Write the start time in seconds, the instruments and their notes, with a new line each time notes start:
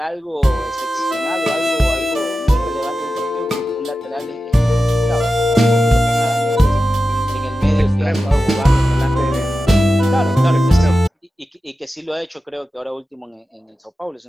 0.43 twelve-string acoustic guitar C3 G3 B3 E4 G4, harmonica C5, kick, closed hi-hat
0.60 twelve-string acoustic guitar E4 G4
0.78 closed hi-hat
0.95 twelve-string acoustic guitar B3 E4 G4
1.12 twelve-string acoustic guitar G3 B3 E4 G4, harmonica E5, closed hi-hat
1.45 twelve-string acoustic guitar C3 G3 B3 E4 G4, cross-stick, closed hi-hat
1.63 twelve-string acoustic guitar B3 E4 G4
1.80 kick, closed hi-hat
1.97 twelve-string acoustic guitar B3 E4 G4
2.14 twelve-string acoustic guitar G3 B3 E4 G4, harmonica D5, closed hi-hat
2.48 twelve-string acoustic guitar F3 C4 F4 A4, harmonica C5, kick, closed hi-hat
2.64 twelve-string acoustic guitar C4 F4 A4
2.82 closed hi-hat
2.98 twelve-string acoustic guitar C4 F4 A4
3.15 twelve-string acoustic guitar F3 C4 F4 A4, closed hi-hat
3.49 twelve-string acoustic guitar F3 C4 F4 A4, cross-stick, closed hi-hat
3.67 twelve-string acoustic guitar C4 F4 A4
3.85 closed hi-hat
4.01 twelve-string acoustic guitar C4 F4 A4
4.18 twelve-string acoustic guitar F3 C4 F4 A4, closed hi-hat
4.52 picked electric bass A#1, twelve-string acoustic guitar A#2 D3 F3 A#3 D4 A#4, harmonica D5, kick, closed hi-hat
4.70 twelve-string acoustic guitar F3 A#3 D4 A#4
4.88 closed hi-hat
5.03 twelve-string acoustic guitar F3 A#3 D4 A#4
5.21 twelve-string acoustic guitar F3 A#3 D4 A#4, harmonica F5, closed hi-hat
5.55 twelve-string acoustic guitar A#2 D3 F3 A#3 D4 A#4, picked electric bass A#2, harmonica F5, snare, closed hi-hat
5.72 twelve-string acoustic guitar F3 A#3 D4 A#4
5.91 kick, closed hi-hat
6.07 twelve-string acoustic guitar F3 A#3 D4 A#4
6.24 twelve-string acoustic guitar F3 A#3 D4 A#4, closed hi-hat
6.58 picked electric bass G1, twelve-string acoustic guitar G2 D3 G3 C4 D4 G4, harmonica C5, kick, closed hi-hat
6.75 twelve-string acoustic guitar G3 C4 D4 G4
6.94 closed hi-hat
7.09 twelve-string acoustic guitar G3 C4 D4 G4
7.27 twelve-string acoustic guitar G3 C4 D4 G4, closed hi-hat
7.61 twelve-string acoustic guitar G2 D3 G3 C4 D4 G4, picked electric bass G2, kick
7.78 twelve-string acoustic guitar G3 C4 D4 G4, kick
8.13 twelve-string acoustic guitar G3 C4 D4 G4, snare
8.30 twelve-string acoustic guitar G3 C4 D4 G4, harmonica A4, kick
8.48 snare
8.64 picked electric bass C2, clean electric guitar C3 E3 G3 B3 E4, twelve-string acoustic guitar C3 G3 B3 E4 G4, harmonica B4, kick, crash
8.99 closed hi-hat
9.16 harmonica C5
9.32 twelve-string acoustic guitar G3 B3 E4 G4, harmonica D5, closed hi-hat
9.67 picked electric bass G2, twelve-string acoustic guitar C3 G3 B3 E4 G4, harmonica E5, kick, snare, closed hi-hat
10.02 clean electric guitar C3 E3 G3 B3 E4, harmonica B4, closed hi-hat
10.35 picked electric bass C3, twelve-string acoustic guitar E4 G4, harmonica C5, closed hi-hat
10.70 clean electric guitar F2 C3 F3 A3 C4 F4, picked electric bass F2, twelve-string acoustic guitar F3 C4 F4 A4, harmonica A4, kick, closed hi-hat